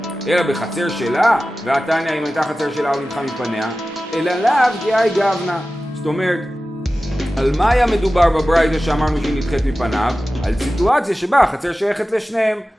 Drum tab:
CC |----------------|----------------|----------------|----------------|
RD |----------------|----------------|----------------|----------------|
HH |x-x-x-x-x-x-xxx-|x-x-x-x-x-x-x-x-|x-x-x-x-x-x-xxx-|x-x-x-x-x-x-x-x-|
TB |--x---xx--xx--x-|--x---xx--xx--x-|--x---xx--xx--x-|--x---xx--xx--x-|
SD |----------------|----------------|----------------|----------------|
BD |----------------|----------------|----------------|----------------|

CC |----------------|x---------------|----------------|----------------|
RD |----------------|x-x-x-x-x-xxx-x-|x-x-x-x-x-x-xxx-|x-x-x-x-x-xxx-x-|
HH |----------------|x-x-x-o-x-x-x-o-|x-x-x-o-x-x-x-o-|x-x-x-o-x-x-x-o-|
TB |----------------|--x---xx--xx--x-|--x---xx--xx--x-|--x---xx--xx--x-|
SD |----------------|---oo-o--o--o--o|----o----ooooo--|---oo-o--o--o---|
BD |----------------|o---------o-----|o---------o-----|o---------o-----|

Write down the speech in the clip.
אלא בחצר שלה, והתניא אם הייתה חצר שלה הוא נדחה מפניה, אלא לאו כאי גבנה, זאת אומרת על מה היה מדובר בברייתא שאמרנו שהיא נדחית מפניו? על סיטואציה שבה החצר שייכת לשניהם